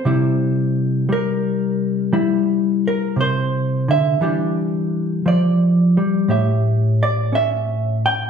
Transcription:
0.00 1.10 C5 medium
0.05 3.15 C3 medium
0.05 1.08 G3 soft
0.05 2.13 E4 soft
1.09 2.11 G3 medium
1.09 2.15 A#4 medium
2.13 3.88 G3 medium
2.13 4.17 E4 medium
2.88 3.19 A#4 medium
3.16 3.88 C3 medium
3.21 3.90 C5 medium
3.88 4.21 D3 medium
3.88 5.26 E5 medium
4.21 5.25 E3 medium
4.21 5.96 G3 soft
4.21 6.26 D4 soft
4.21 6.26 G4 soft
5.26 5.97 F3 medium
5.26 6.30 D5 medium
5.97 6.29 G3 medium
6.28 8.30 A2 medium
6.28 8.30 G4 soft
6.28 7.34 E5 soft
7.03 7.34 D5 medium
7.33 8.30 C#4 medium
7.33 8.05 E5 medium
8.06 8.30 G5 medium

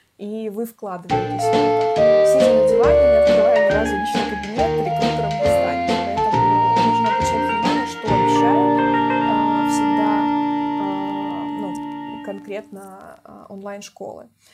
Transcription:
1.09 1.79 A#1 medium
1.09 1.31 D3 medium
1.09 1.31 F3 medium
1.09 1.32 A#3 medium
1.09 1.31 D4 medium
1.09 1.32 A4 medium
1.09 1.23 A4 medium
1.09 1.23 G5 medium
1.09 ride medium
1.39 1.93 A4 medium
1.39 1.98 F5 loud
1.52 1.64 D3 medium
1.52 1.64 F3 medium
1.52 1.65 A#3 medium
1.52 1.65 D4 medium
1.52 1.65 A4 medium
1.52 snare medium
1.52 hi-hat pedal soft
1.52 ride medium
1.81 ride soft
1.96 2.66 D#2 medium
1.96 2.18 D#3 medium
1.96 2.18 G3 medium
1.96 2.18 A#3 medium
1.96 2.18 D#4 medium
1.96 2.19 G4 medium
1.96 2.38 G4 medium
1.96 2.41 D#5 medium
1.96 ride medium
2.38 2.50 D#3 medium
2.38 2.51 G3 medium
2.38 2.51 A#3 medium
2.38 2.51 D#4 medium
2.38 2.66 D#4 medium
2.38 2.51 G4 medium
2.38 2.65 C5 medium
2.38 snare medium
2.38 hi-hat pedal medium
2.38 ride medium
2.68 2.83 C4 medium
2.68 2.84 A#4 medium
2.83 3.53 D2 medium
2.83 3.05 D3 medium
2.83 3.05 F#3 medium
2.83 3.05 A3 medium
2.83 3.05 D4 medium
2.83 3.05 F#4 medium
2.83 3.67 F#4 medium
2.83 3.66 D5 medium
2.83 ride medium
3.25 3.38 D3 medium
3.25 3.38 F#3 medium
3.25 3.38 A3 medium
3.25 3.38 D4 medium
3.25 3.39 F#4 medium
3.25 snare medium
3.25 hi-hat pedal medium
3.25 ride medium
3.55 3.69 A#5 medium
3.55 ride soft
3.70 4.40 D2 medium
3.70 3.92 D3 medium
3.70 3.92 F3 medium
3.70 3.93 A#3 medium
3.70 3.93 D4 medium
3.70 3.93 G#4 medium
3.70 3.84 G5 medium
3.70 ride medium
3.86 4.48 G#5 loud
4.13 4.25 D3 medium
4.13 4.25 F3 medium
4.13 4.25 A#3 medium
4.13 4.25 D4 medium
4.13 4.26 G#4 medium
4.13 snare medium
4.13 hi-hat pedal medium
4.13 ride medium
4.43 ride soft
4.56 5.27 D#2 medium
4.56 4.79 D#3 medium
4.56 4.79 A#3 medium
4.56 4.79 D#4 medium
4.56 4.79 F4 medium
4.56 4.79 A#4 medium
4.56 4.71 A#4 medium
4.56 4.71 G5 medium
4.56 ride medium
4.85 5.36 A#4 medium
4.85 5.36 F5 medium
5.00 5.12 D#3 medium
5.00 5.12 A#3 medium
5.00 5.13 D#4 medium
5.00 5.13 F4 medium
5.00 5.13 A#4 medium
5.00 snare medium
5.00 hi-hat pedal medium
5.00 ride medium
5.31 ride medium
5.39 5.43 F4 medium
5.39 5.44 D5 medium
5.43 6.15 F2 medium
5.43 5.66 F3 medium
5.43 5.66 A3 medium
5.43 5.67 C4 medium
5.43 6.13 F4 medium
5.43 5.67 F4 medium
5.43 5.67 A4 medium
5.43 6.13 F5 medium
5.43 ride medium
5.87 6.00 F3 medium
5.87 6.00 A3 medium
5.87 6.00 C4 medium
5.87 6.00 F4 medium
5.87 6.00 A4 medium
5.87 snare medium
5.87 hi-hat pedal medium
5.87 ride medium
6.16 6.23 A4 medium
6.16 6.24 A5 loud
6.16 kick soft
6.16 ride soft
6.31 7.03 A#1 medium
6.31 6.54 D3 medium
6.31 6.54 F3 medium
6.31 6.54 A#3 medium
6.31 6.54 D4 medium
6.31 6.55 G4 medium
6.31 7.87 A#4 medium
6.31 7.88 A#5 medium
6.31 ride soft
6.76 6.88 D3 medium
6.76 6.88 F3 medium
6.76 6.88 A#3 medium
6.76 6.88 D4 medium
6.76 6.88 G4 medium
6.76 snare medium
6.76 hi-hat pedal soft
6.76 ride medium
7.04 7.47 C5 medium
7.04 ride soft
7.20 7.90 F2 medium
7.20 7.42 D3 medium
7.20 7.42 F3 medium
7.20 7.42 A#3 medium
7.20 7.42 D4 medium
7.20 7.43 G4 medium
7.20 ride soft
7.49 7.63 A#4 medium
7.62 7.75 D3 medium
7.62 7.75 F3 medium
7.62 7.75 A#3 medium
7.62 7.75 D4 medium
7.62 7.75 G4 medium
7.62 7.99 A#4 medium
7.62 snare medium
7.62 hi-hat pedal medium
7.62 ride medium
8.05 12.13 A#1 medium
8.05 12.14 A#2 medium
8.05 12.15 D3 medium
8.05 12.16 F3 medium
8.05 12.17 A#3 medium
8.05 12.11 D4 medium
8.05 12.17 D4 medium
8.05 12.18 G4 medium
8.05 12.12 A#5 medium
8.05 kick medium
8.05 crash medium
8.36 8.78 D5 medium
8.79 8.93 C5 medium
8.94 9.08 A#4 medium
9.10 9.21 C5 medium
9.21 12.31 A#4 medium

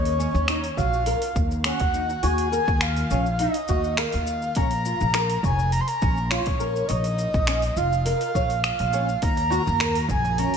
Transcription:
0.00 0.25 D#2 medium
0.00 0.79 C#5 loud
0.05 open hi-hat soft
0.19 0.33 C#4 medium
0.19 shaker medium
0.34 0.69 D#2 loud
0.34 shaker soft
0.48 0.63 D#4 medium
0.48 finger snap loud
0.48 open hi-hat medium
0.48 shaker soft
0.64 open hi-hat soft
0.64 shaker soft
0.77 1.12 A#1 loud
0.77 1.05 F#4 medium
0.77 1.36 F5 loud
0.77 kick medium
0.77 mid tom medium
0.77 shaker medium
0.93 shaker soft
1.06 1.21 A#4 medium
1.06 open hi-hat medium
1.06 shaker soft
1.22 open hi-hat soft
1.36 1.70 D#2 loud
1.36 kick loud
1.36 shaker medium
1.51 shaker soft
1.64 1.79 C#4 medium
1.64 2.25 F#5 medium
1.64 finger snap loud
1.64 open hi-hat medium
1.64 shaker soft
1.80 2.14 D#2 medium
1.80 kick loud
1.80 open hi-hat soft
1.94 2.09 D#4 medium
1.94 shaker medium
2.10 shaker soft
2.23 2.58 D#2 medium
2.23 2.51 F#4 medium
2.23 2.84 G#5 loud
2.23 open hi-hat medium
2.23 shaker soft
2.38 open hi-hat soft
2.52 2.67 A#4 medium
2.52 shaker medium
2.68 3.02 D#2 loud
2.68 kick loud
2.68 shaker soft
2.81 3.42 F5 loud
2.81 finger snap loud
2.81 open hi-hat medium
2.81 shaker soft
2.96 open hi-hat soft
2.96 shaker soft
3.10 3.45 A#1 loud
3.10 3.25 C#4 medium
3.10 shaker medium
3.26 shaker soft
3.39 3.54 D#4 medium
3.39 4.00 D#5 medium
3.39 open hi-hat medium
3.39 shaker soft
3.54 open hi-hat soft
3.68 4.04 D#2 loud
3.68 3.96 F#4 medium
3.68 kick medium
3.68 shaker medium
3.84 shaker soft
3.97 4.12 A#4 medium
3.97 4.58 F5 loud
3.97 finger snap loud
3.97 open hi-hat medium
3.97 shaker soft
4.12 4.48 D#2 medium
4.12 open hi-hat soft
4.27 shaker medium
4.42 shaker soft
4.55 4.91 A#1 loud
4.55 4.71 C#4 medium
4.55 5.43 A#5 loud
4.55 kick loud
4.55 open hi-hat medium
4.55 shaker soft
4.71 open hi-hat soft
4.85 5.00 F4 medium
4.85 shaker medium
5.01 5.35 A#1 loud
5.01 shaker soft
5.14 5.42 A#4 medium
5.14 finger snap loud
5.14 open hi-hat medium
5.14 shaker soft
5.29 open hi-hat soft
5.29 shaker soft
5.43 5.78 F1 medium
5.43 5.58 C#5 medium
5.43 5.71 G#5 medium
5.43 kick medium
5.43 mid tom medium
5.43 shaker medium
5.59 shaker soft
5.72 5.82 A#5 loud
5.72 open hi-hat medium
5.72 shaker soft
5.81 5.89 C6 medium
5.88 6.30 A#5 loud
5.88 open hi-hat soft
6.01 6.37 A#1 loud
6.01 6.16 C#4 medium
6.01 kick loud
6.01 shaker medium
6.17 shaker soft
6.31 6.45 F4 medium
6.31 6.90 C#5 medium
6.31 finger snap loud
6.31 open hi-hat medium
6.31 shaker soft
6.46 6.81 A#1 medium
6.46 kick loud
6.46 open hi-hat soft
6.60 6.88 A#4 medium
6.60 shaker medium
6.76 shaker soft
6.88 7.24 A#1 loud
6.88 7.03 C#5 medium
6.88 7.79 D#5 loud
6.88 open hi-hat medium
6.88 shaker soft
7.04 open hi-hat soft
7.04 shaker soft
7.18 shaker medium
7.34 7.68 A#1 loud
7.34 kick loud
7.34 shaker soft
7.47 7.62 C#4 medium
7.47 finger snap loud
7.47 open hi-hat medium
7.47 shaker soft
7.62 open hi-hat soft
7.62 shaker soft
7.76 8.11 F1 medium
7.76 7.91 F4 medium
7.76 8.05 F5 loud
7.76 shaker medium
7.93 shaker soft
8.05 8.33 A#4 medium
8.05 8.60 F5 loud
8.05 open hi-hat medium
8.05 shaker soft
8.21 open hi-hat soft
8.35 8.70 A#1 medium
8.35 8.49 C#5 medium
8.35 kick medium
8.35 shaker medium
8.50 open hi-hat soft
8.50 shaker soft
8.64 9.18 F5 loud
8.64 finger snap loud
8.64 open hi-hat medium
8.64 shaker soft
8.79 9.14 A#1 medium
8.79 open hi-hat soft
8.93 9.08 C#4 medium
8.93 shaker medium
9.09 shaker soft
9.22 9.57 D#2 loud
9.22 10.57 D#3 medium
9.22 10.57 A#3 medium
9.22 9.37 D#4 medium
9.22 10.57 F#4 medium
9.22 10.57 F5 medium
9.22 10.06 A#5 loud
9.22 kick loud
9.22 open hi-hat medium
9.22 shaker soft
9.37 open hi-hat soft
9.37 darbuka ka medium
9.50 9.60 F#4 loud
9.50 darbuka tek medium
9.50 shaker medium
9.66 10.01 D#2 medium
9.66 darbuka ka soft
9.66 darbuka dum medium
9.66 shaker soft
9.80 9.95 A#4 medium
9.80 finger snap loud
9.80 open hi-hat medium
9.80 shaker soft
9.95 open hi-hat soft
9.95 shaker soft
10.09 10.44 A#1 medium
10.09 10.40 G#5 loud
10.09 kick medium
10.09 mid tom medium
10.09 darbuka dum medium
10.09 shaker medium
10.25 darbuka ka medium
10.25 shaker soft
10.38 10.53 C#4 medium
10.38 10.57 A#5 loud
10.38 open hi-hat medium
10.38 shaker soft

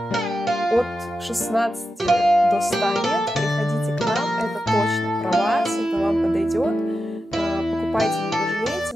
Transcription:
0.00 0.10 A#2 medium
0.00 0.15 A#4 medium
0.11 0.63 G3 soft
0.11 0.63 A#3 soft
0.11 0.64 D4 soft
0.11 0.46 G4 medium
0.47 1.71 F4 medium
0.76 1.39 F2 medium
1.40 1.92 G3 soft
1.40 1.92 A#3 soft
1.40 1.92 D4 soft
2.00 2.06 G4 medium
2.05 2.67 G2 medium
2.05 2.67 F4 medium
2.70 3.22 F3 soft
2.70 3.22 G3 soft
2.70 3.22 A#3 soft
2.70 2.97 G4 medium
2.96 3.02 A#4 medium
3.04 3.27 A4 medium
3.27 3.34 E5 medium
3.35 3.98 D3 medium
3.35 4.01 D5 medium
3.99 4.52 F3 soft
3.99 4.52 G3 soft
3.99 4.52 A#3 soft
3.99 4.06 A#4 medium
4.07 4.13 A4 medium
4.16 4.67 A#4 medium
4.66 5.29 A2 medium
4.66 5.34 A4 medium
5.30 5.83 G3 soft
5.30 5.84 A3 soft
5.30 5.84 C#4 soft
5.30 5.65 F4 medium
5.65 6.93 E4 medium
5.96 6.61 E2 medium
6.63 7.17 G3 soft
6.63 7.17 A3 soft
6.63 7.17 C#4 soft
7.32 7.96 E2 medium
7.32 7.99 E4 medium
7.98 8.51 E3 soft
7.98 8.51 G3 soft
7.98 8.51 D4 soft
7.98 8.33 G4 medium
8.32 8.66 A4 medium
8.65 8.91 E2 medium
8.65 8.91 D5 medium

